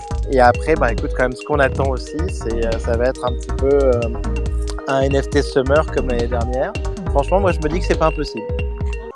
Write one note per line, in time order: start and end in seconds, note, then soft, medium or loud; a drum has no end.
0.01 0.06 A#4 medium
0.01 closed hi-hat soft
0.04 closed hi-hat soft
0.08 0.46 G#1 medium
0.08 kick loud
0.08 closed hi-hat soft
0.11 7.08 D#4 medium
0.11 7.08 D#5 medium
0.11 closed hi-hat medium
0.15 closed hi-hat soft
0.18 closed hi-hat soft
0.23 0.32 G#4 medium
0.23 closed hi-hat soft
0.33 closed hi-hat medium
0.45 0.52 G#2 medium
0.45 0.54 B4 loud
0.45 closed hi-hat soft
0.54 0.66 G#4 medium
0.54 kick loud
0.54 closed hi-hat medium
0.54 claves medium
0.67 0.74 D#1 medium
0.76 1.21 G#1 loud
0.76 0.88 G#4 medium
0.76 closed hi-hat medium
0.76 mid tom medium
0.88 closed hi-hat soft
0.88 mid tom medium
0.88 claves soft
0.98 1.10 B4 loud
0.98 kick loud
0.98 snare loud
0.98 closed hi-hat medium
1.10 1.19 G#4 medium
1.20 1.28 F1 medium
1.20 closed hi-hat medium
1.32 1.41 G#4 medium
1.32 closed hi-hat soft
1.41 closed hi-hat medium
1.41 claves medium
1.54 1.63 B4 loud
1.54 kick loud
1.63 1.75 G#4 medium
1.63 kick medium
1.63 closed hi-hat medium
1.63 claves medium
1.66 kick medium
1.69 kick medium
1.72 kick medium
1.75 kick medium
1.75 closed hi-hat soft
1.78 kick medium
1.80 kick medium
1.82 1.96 G4 medium
1.82 kick loud
1.85 kick loud
1.85 closed hi-hat medium
1.97 closed hi-hat soft
2.07 2.18 A#4 loud
2.07 closed hi-hat medium
2.19 2.26 D#2 medium
2.19 2.28 G4 medium
2.19 closed hi-hat soft
2.28 kick loud
2.28 closed hi-hat medium
2.28 claves medium
2.40 2.47 A#1 medium
2.40 2.50 G4 medium
2.50 2.79 D#1 loud
2.50 closed hi-hat medium
2.50 mid tom medium
2.62 2.71 A#4 medium
2.62 closed hi-hat soft
2.62 mid tom medium
2.62 claves medium
2.72 2.83 G4 medium
2.72 kick loud
2.72 snare loud
2.72 closed hi-hat medium
2.84 2.95 D#2 medium
2.94 3.02 A#1 medium
2.94 3.05 G4 medium
2.94 kick loud
2.94 closed hi-hat medium
3.06 closed hi-hat soft
3.15 3.27 A#4 loud
3.15 closed hi-hat medium
3.27 3.37 G4 medium
3.27 kick loud
3.27 claves medium
3.43 closed hi-hat medium
3.49 3.56 A#1 loud
3.49 3.58 G4 medium
3.49 closed hi-hat medium
3.59 3.94 A#1 medium
3.59 kick loud
3.59 closed hi-hat medium
3.71 3.80 A#4 loud
3.71 closed hi-hat soft
3.81 3.92 G#4 medium
3.81 closed hi-hat medium
3.93 4.00 A#2 medium
3.93 closed hi-hat soft
4.02 4.14 G#4 medium
4.02 kick loud
4.02 closed hi-hat medium
4.02 claves medium
4.14 4.21 F1 medium
4.24 4.69 A#1 loud
4.24 4.36 A#4 loud
4.24 closed hi-hat medium
4.24 mid tom medium
4.27 mid tom medium
4.30 mid tom medium
4.33 closed hi-hat soft
4.33 mid tom soft
4.36 4.45 G#4 medium
4.36 mid tom medium
4.36 claves medium
4.39 mid tom soft
4.41 mid tom soft
4.43 kick loud
4.43 closed hi-hat medium
4.43 mid tom soft
4.58 4.67 G#4 medium
4.67 4.76 G#1 medium
4.67 closed hi-hat medium
4.80 4.89 A#4 loud
4.89 5.01 G#4 medium
4.89 closed hi-hat medium
4.89 claves medium
5.01 kick loud
5.11 5.23 G#4 medium
5.11 kick loud
5.11 claves medium
5.23 closed hi-hat soft
5.33 5.44 A#4 loud
5.33 kick loud
5.33 closed hi-hat medium
5.45 5.54 G4 medium
5.45 closed hi-hat soft
5.50 closed hi-hat medium
5.67 5.74 D#2 medium
5.67 5.76 G4 medium
5.67 closed hi-hat medium
5.76 kick loud
5.76 closed hi-hat medium
5.76 claves medium
5.88 5.95 A#1 medium
5.88 5.97 A#4 loud
5.88 closed hi-hat soft
5.98 6.26 D#1 loud
5.98 6.10 G4 medium
5.98 closed hi-hat medium
5.98 mid tom medium
5.98 claves medium
6.10 closed hi-hat medium
6.10 mid tom loud
6.10 claves medium
6.20 6.31 G4 medium
6.20 kick loud
6.20 snare loud
6.20 closed hi-hat medium
6.32 6.43 D#2 loud
6.41 6.50 A#1 medium
6.41 6.47 G5 loud
6.41 kick loud
6.41 closed hi-hat medium
6.54 6.60 G4 loud
6.54 closed hi-hat medium
6.75 6.82 G4 medium
6.75 kick loud
6.75 snare medium
6.75 closed hi-hat medium
6.75 claves medium
6.85 6.94 G1 loud
6.85 closed hi-hat medium
6.97 7.04 G4 medium
6.97 closed hi-hat medium
6.97 mid tom medium
7.07 7.42 G#1 loud
7.07 9.11 A#3 medium
7.07 7.18 G#4 medium
7.07 9.11 A#5 medium
7.07 kick loud
7.19 closed hi-hat medium
7.28 7.40 B4 loud
7.28 claves medium
7.41 7.47 G#2 medium
7.41 7.50 G#4 medium
7.50 kick loud
7.50 claves medium
7.62 7.69 D#1 medium
7.62 7.71 G#4 medium
7.62 closed hi-hat medium
7.72 8.17 G#1 loud
7.72 mid tom medium
7.84 7.93 B4 loud
7.84 claves medium
7.94 8.05 G#4 medium
7.94 kick loud
7.94 snare loud
7.94 closed hi-hat medium
8.06 claves medium
8.08 claves medium
8.11 claves medium
8.13 8.24 F1 medium
8.13 8.27 G#4 medium
8.13 claves soft
8.15 claves soft
8.18 claves soft
8.21 claves soft
8.27 closed hi-hat medium
8.37 8.49 B4 loud
8.37 claves medium
8.49 8.58 G#4 medium
8.49 kick loud
8.59 kick loud
8.59 claves medium
8.71 8.80 G#4 medium
8.80 kick loud
8.93 9.02 A#4 loud
8.93 closed hi-hat medium
8.93 claves medium
9.02 9.11 G4 medium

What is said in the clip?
Et après, bah, écoute, quand même, ce qu'on attend aussi, c'est, ça va être un petit peu un NFT Summer comme l'année dernière. Franchement, moi, je me dis que c'est pas impossible.